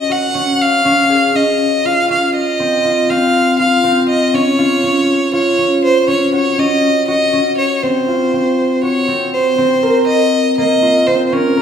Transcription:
0.00 0.34 C#4 medium
0.00 0.13 D#5 loud
0.10 1.91 F#4 medium
0.10 0.63 F#5 loud
0.35 0.85 C#4 medium
0.61 1.37 F5 loud
0.85 1.34 C#4 medium
1.10 3.37 G#4 medium
1.35 2.09 C#4 medium
1.35 1.87 D#5 medium
1.85 2.84 F4 medium
1.85 2.10 F5 medium
2.10 2.66 C#4 medium
2.10 2.33 F5 medium
2.35 3.11 D#5 loud
2.60 3.09 C4 medium
2.84 3.59 F4 medium
3.09 3.84 C4 medium
3.09 3.58 F5 loud
3.59 4.58 F4 medium
3.59 4.05 F5 medium
3.84 4.40 C4 medium
4.09 4.36 D#5 medium
4.34 4.83 C#4 medium
4.34 5.33 C#5 medium
4.59 5.33 F4 medium
4.83 5.58 C#4 medium
5.33 6.39 F4 medium
5.33 5.80 C#5 medium
5.58 6.07 C#4 medium
5.85 6.07 C5 medium
6.08 6.58 C#4 medium
6.08 6.33 C#5 medium
6.33 7.08 F#4 medium
6.33 6.60 C#5 medium
6.58 7.33 C#4 medium
6.58 7.07 D#5 medium
7.08 8.14 F#4 medium
7.08 7.55 D#5 loud
7.33 7.89 C#4 medium
7.58 7.84 C#5 medium
7.83 8.33 C4 medium
7.83 8.83 C5 medium
8.08 8.89 F4 medium
8.33 9.07 C4 medium
8.83 10.88 F#4 medium
8.83 9.30 C#5 medium
9.08 9.58 C4 medium
9.33 10.04 C5 medium
9.58 11.07 C4 medium
9.83 11.57 A#4 medium
10.07 10.54 D#5 loud
10.58 11.61 A#3 medium
10.58 11.08 D#5 loud
10.82 11.61 F4 medium
11.06 11.38 C4 medium
11.06 11.26 C5 medium
11.26 11.34 C5 medium
11.32 11.61 C#4 loud
11.32 11.61 A#4 loud
11.57 11.61 A#4 medium

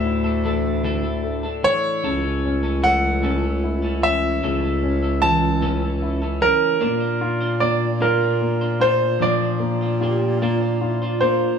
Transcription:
0.00 1.73 D2 loud
0.00 2.00 A2 medium
0.00 0.25 A3 soft
0.00 0.44 A3 medium
0.00 0.25 D4 soft
0.00 0.05 E4 medium
0.00 0.23 A4 soft
0.00 1.70 E5 medium
0.05 0.83 E4 medium
0.24 0.43 A3 soft
0.24 0.44 D4 soft
0.24 0.44 A4 medium
0.44 0.83 E3 medium
0.44 1.22 A3 medium
0.44 0.83 A3 medium
0.44 0.84 D4 medium
0.44 0.84 A4 medium
0.84 1.04 D3 medium
0.84 1.04 E3 medium
0.84 1.04 A3 medium
0.84 1.03 D4 medium
0.84 1.62 E4 medium
0.84 1.02 A4 medium
1.03 1.44 A3 soft
1.03 1.43 D4 medium
1.03 1.42 A4 medium
1.23 2.01 A3 soft
1.43 1.63 A3 soft
1.43 1.64 D4 soft
1.43 1.64 A4 medium
1.63 2.02 E3 medium
1.63 2.03 A3 medium
1.63 2.04 D4 medium
1.63 2.02 E4 soft
1.63 2.03 A4 medium
1.63 2.87 C#5 loud
2.03 4.39 C#2 loud
2.03 2.23 C#3 medium
2.03 4.38 C#3 medium
2.03 2.24 E3 medium
2.03 2.24 A3 medium
2.03 2.23 C#4 medium
2.03 2.21 A4 medium
2.23 2.64 A3 soft
2.23 2.63 C#4 soft
2.23 2.62 A4 medium
2.45 3.22 C#4 medium
2.63 2.82 A3 soft
2.63 2.82 C#4 soft
2.63 2.83 A4 soft
2.82 3.22 E3 medium
2.82 3.22 A3 medium
2.82 4.39 A3 soft
2.82 3.23 C#4 medium
2.82 3.23 A4 medium
2.82 4.07 F#5 loud
3.22 3.43 C#3 medium
3.22 3.43 E3 medium
3.22 3.43 A3 medium
3.22 4.03 C#4 medium
3.22 3.42 C#4 medium
3.22 3.41 A4 medium
3.42 3.83 A3 soft
3.42 3.82 C#4 soft
3.42 3.81 A4 soft
3.64 5.19 E4 medium
3.82 4.02 A3 soft
3.82 4.03 C#4 soft
3.82 4.03 A4 medium
4.02 4.42 E3 medium
4.02 4.42 A3 medium
4.02 4.43 C#4 medium
4.02 4.81 C#4 soft
4.02 4.43 A4 medium
4.02 5.26 E5 loud
4.43 6.55 C#2 loud
4.43 4.63 C#3 medium
4.43 6.79 C#3 medium
4.43 4.63 E3 medium
4.43 4.63 A3 medium
4.43 4.62 C#4 medium
4.43 4.61 A4 medium
4.62 5.03 A3 soft
4.62 5.03 C#4 soft
4.62 5.01 A4 medium
4.83 5.61 C#4 medium
5.03 5.21 A3 soft
5.03 5.22 C#4 soft
5.03 5.22 A4 medium
5.22 5.61 E3 medium
5.22 6.78 E3 medium
5.22 5.61 A3 medium
5.22 5.62 C#4 medium
5.22 5.62 A4 medium
5.22 6.45 A5 loud
5.61 5.82 C#3 medium
5.61 5.82 E3 medium
5.61 5.82 A3 medium
5.61 6.40 C#4 medium
5.61 5.81 C#4 medium
5.61 5.80 A4 medium
5.81 6.23 A3 soft
5.81 6.22 C#4 soft
5.81 6.21 A4 soft
6.02 6.79 E4 medium
6.22 6.43 A3 soft
6.22 6.42 C#4 soft
6.22 6.42 A4 soft
6.41 6.80 E3 medium
6.41 6.80 C#4 medium
6.41 6.81 C#4 medium
6.41 7.65 A#4 medium
6.80 9.17 A#2 loud
6.80 7.01 A#3 medium
6.80 7.60 A#3 medium
6.80 7.01 D4 medium
6.80 7.00 F4 medium
6.80 6.99 C5 medium
7.00 7.41 D4 soft
7.00 7.41 F4 soft
7.00 7.39 C5 medium
7.21 8.00 F4 medium
7.41 7.61 D4 soft
7.41 7.61 F4 medium
7.41 7.61 C5 medium
7.60 7.99 A#3 medium
7.60 8.40 A#3 soft
7.60 8.00 D4 medium
7.60 8.00 F4 medium
7.60 8.01 C5 medium
7.60 8.02 D5 medium
8.00 8.21 A#3 medium
8.00 8.21 D4 medium
8.00 8.78 F4 medium
8.00 8.21 F4 medium
8.00 8.84 A#4 medium
8.00 8.20 C5 medium
8.21 8.62 D4 soft
8.21 8.61 F4 soft
8.21 8.60 C5 medium
8.41 9.58 A#3 soft
8.61 8.80 D4 soft
8.61 8.81 F4 soft
8.61 8.81 C5 medium
8.80 9.20 A#3 medium
8.80 9.21 D4 medium
8.80 9.99 F4 medium
8.80 9.21 F4 medium
8.80 9.22 C5 loud
8.80 9.22 C5 medium
9.20 11.56 A#2 loud
9.20 11.56 F3 medium
9.20 9.41 A#3 medium
9.20 9.41 D4 medium
9.20 9.41 F4 medium
9.20 9.40 C5 medium
9.20 10.77 D5 medium
9.41 9.82 D4 soft
9.41 9.82 F4 soft
9.41 9.80 C5 soft
9.60 10.40 A#3 medium
9.81 10.01 D4 soft
9.81 10.02 F4 medium
9.81 10.01 C5 soft
10.01 10.41 A#3 medium
10.01 10.41 D4 medium
10.01 10.80 F4 soft
10.01 10.42 F4 medium
10.01 10.38 G4 medium
10.01 10.42 C5 medium
10.40 11.20 A#3 medium
10.40 10.61 A#3 medium
10.40 10.61 D4 medium
10.40 10.80 F4 medium
10.40 10.61 F4 medium
10.40 10.60 C5 medium
10.61 11.02 D4 soft
10.61 11.02 F4 medium
10.61 11.01 C5 medium
10.81 11.01 E4 medium
10.81 11.58 F4 medium
11.01 11.20 D4 soft
11.01 11.59 F4 medium
11.01 11.21 F4 medium
11.01 11.21 C5 medium
11.21 11.59 A#3 medium
11.21 11.59 A#3 soft
11.21 11.59 D4 medium
11.21 11.59 F4 medium
11.21 11.59 C5 medium

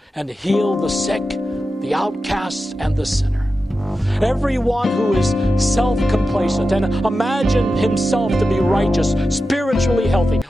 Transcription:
0.49 4.79 G3 medium
0.49 4.79 C4 medium
0.49 4.80 D4 medium
0.49 4.81 F4 medium
0.54 4.81 C5 medium
2.83 2.97 G1 medium
3.12 3.67 G1 medium
3.70 3.95 G1 medium
3.99 4.69 G1 medium
4.84 5.09 G3 medium
4.84 5.09 C4 medium
4.84 5.09 D4 medium
4.84 5.10 F4 medium
4.84 5.10 C5 medium
5.12 5.28 G1 medium
5.12 5.97 G3 medium
5.12 5.97 C4 medium
5.12 5.98 D4 medium
5.12 5.98 F4 medium
5.16 5.99 C5 medium
5.43 5.97 G1 medium
5.98 6.25 G1 medium
5.98 7.41 G3 medium
5.98 7.41 C4 medium
5.98 7.42 D4 medium
5.98 7.42 F4 medium
6.02 7.43 C5 medium
6.29 6.99 G1 medium
7.43 7.58 G1 medium
7.43 8.28 G3 medium
7.43 8.28 C4 medium
7.43 8.29 D4 medium
7.43 8.29 F4 medium
7.47 8.30 C5 medium
7.73 8.28 G1 medium
8.29 8.56 G1 medium
8.29 9.44 G3 medium
8.29 9.45 C4 medium
8.29 9.45 D4 medium
8.29 9.46 F4 medium
8.33 9.46 C5 medium
8.60 9.30 G1 medium
9.73 9.89 F1 medium
9.73 10.42 A3 medium
9.73 10.42 C4 medium
9.73 10.42 E4 medium
9.73 10.42 F4 medium
9.77 10.42 C5 medium
10.04 10.42 F1 medium

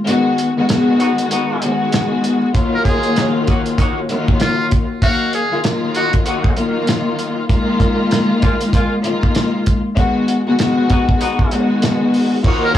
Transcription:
0.06 0.52 D#3 loud
0.06 0.52 G#3 medium
0.06 0.52 B3 loud
0.06 0.52 F#4 loud
0.06 closed hi-hat medium
0.38 closed hi-hat medium
0.57 0.68 D#3 medium
0.57 0.68 G#3 medium
0.57 0.68 B3 medium
0.57 0.69 F#4 loud
0.69 1.56 D#3 loud
0.69 1.56 G#3 medium
0.69 1.56 B3 medium
0.69 1.56 F#4 loud
0.69 cross-stick loud
0.69 snare loud
0.69 closed hi-hat medium
1.00 1.12 B3 medium
1.00 1.12 D#4 loud
1.00 1.12 F#4 loud
1.00 closed hi-hat medium
1.18 closed hi-hat medium
1.31 1.73 B3 loud
1.31 1.73 D#4 loud
1.31 1.73 F#4 loud
1.31 closed hi-hat loud
1.62 2.49 D#3 medium
1.62 2.49 G#3 medium
1.62 2.49 B3 medium
1.62 2.49 F#4 loud
1.62 closed hi-hat medium
1.92 cross-stick medium
1.92 snare loud
1.92 closed hi-hat loud
2.24 closed hi-hat medium
2.53 3.98 D#3 loud
2.53 3.99 F#3 loud
2.53 3.99 A#3 medium
2.53 3.99 F4 loud
2.53 kick loud
2.53 closed hi-hat medium
2.74 2.84 A#4 medium
2.85 3.32 G#4 medium
2.85 kick medium
2.85 closed hi-hat medium
3.03 closed hi-hat medium
3.16 cross-stick loud
3.16 snare loud
3.16 closed hi-hat loud
3.47 3.60 A#3 loud
3.47 3.60 D#4 medium
3.47 3.60 F#4 loud
3.47 kick medium
3.47 closed hi-hat medium
3.66 closed hi-hat medium
3.78 3.98 A#3 loud
3.78 3.98 D#4 medium
3.78 3.98 F#4 loud
3.78 kick medium
3.78 closed hi-hat loud
4.09 4.82 D#3 loud
4.09 4.82 F#3 medium
4.09 4.82 A#3 medium
4.09 4.82 F4 loud
4.09 closed hi-hat medium
4.28 kick medium
4.40 4.68 F4 medium
4.40 cross-stick medium
4.40 snare loud
4.40 closed hi-hat medium
4.71 kick medium
4.71 closed hi-hat medium
5.02 5.47 D#3 loud
5.02 5.47 F#3 medium
5.02 5.47 A#3 medium
5.02 5.30 F#4 loud
5.02 5.47 F5 loud
5.02 kick loud
5.02 closed hi-hat medium
5.33 5.62 G#4 medium
5.33 closed hi-hat medium
5.51 5.62 D#3 medium
5.51 5.62 F#3 medium
5.51 5.62 A#3 medium
5.51 5.63 F4 medium
5.63 6.50 D#3 loud
5.63 6.50 F#3 medium
5.63 6.51 A#3 medium
5.63 6.51 F4 loud
5.63 cross-stick medium
5.63 snare loud
5.63 closed hi-hat loud
5.95 6.07 A#3 medium
5.95 6.07 D#4 medium
5.95 6.12 F#4 medium
5.95 6.07 F#4 loud
5.95 closed hi-hat medium
6.13 kick medium
6.13 closed hi-hat medium
6.26 6.52 A#3 medium
6.26 6.52 D#4 medium
6.26 6.52 F#4 loud
6.26 closed hi-hat loud
6.44 kick medium
6.57 7.44 D#3 loud
6.57 7.44 F#3 medium
6.57 7.44 A#3 loud
6.57 7.44 F4 loud
6.57 closed hi-hat medium
6.87 cross-stick medium
6.87 snare loud
6.87 closed hi-hat medium
7.19 closed hi-hat medium
7.49 8.94 D#3 loud
7.49 8.94 G#3 medium
7.49 8.94 A#3 loud
7.49 8.94 F4 loud
7.49 kick loud
7.49 closed hi-hat medium
7.80 kick medium
7.80 closed hi-hat medium
8.11 cross-stick loud
8.11 snare loud
8.11 closed hi-hat loud
8.42 8.54 G#3 medium
8.42 8.54 A#3 loud
8.42 8.54 F4 loud
8.42 kick medium
8.42 closed hi-hat medium
8.61 closed hi-hat medium
8.73 8.93 G#3 medium
8.73 8.93 A#3 medium
8.73 8.93 F4 loud
8.73 kick medium
8.73 closed hi-hat loud
9.03 9.77 D#3 medium
9.03 9.77 G#3 medium
9.03 9.77 A#3 medium
9.03 9.77 F4 loud
9.03 closed hi-hat medium
9.23 kick medium
9.35 cross-stick medium
9.35 snare loud
9.35 closed hi-hat loud
9.66 kick medium
9.66 closed hi-hat medium
9.95 10.41 D#3 loud
9.95 10.41 G#3 medium
9.95 10.42 B3 loud
9.95 10.42 F#4 loud
9.95 kick loud
9.95 closed hi-hat medium
10.28 closed hi-hat medium
10.47 10.58 D#3 medium
10.47 10.58 G#3 medium
10.47 10.58 B3 medium
10.47 10.58 F#4 loud
10.59 11.46 D#3 loud
10.59 11.46 G#3 medium
10.59 11.46 B3 medium
10.59 11.46 F#4 loud
10.59 cross-stick medium
10.59 snare loud
10.59 closed hi-hat loud
10.89 11.01 B3 loud
10.89 11.01 D#4 loud
10.89 11.01 F#4 loud
10.89 kick medium
10.89 closed hi-hat medium
11.09 kick medium
11.20 11.63 B3 loud
11.20 11.63 D#4 loud
11.20 11.63 F#4 loud
11.20 closed hi-hat loud
11.39 kick medium
11.51 12.39 D#3 medium
11.51 12.39 G#3 medium
11.51 12.39 B3 medium
11.51 12.39 F#4 loud
11.51 closed hi-hat medium
11.82 cross-stick medium
11.82 snare loud
11.82 closed hi-hat loud
12.14 open hi-hat soft
12.42 12.78 D#3 loud
12.42 12.78 F#3 loud
12.42 12.78 A#3 loud
12.42 12.64 A#3 loud
12.42 12.64 D#4 medium
12.42 12.78 F4 loud
12.42 12.64 F#4 loud
12.42 kick loud
12.42 crash loud
12.64 12.74 A#4 medium
12.74 12.78 G#4 loud

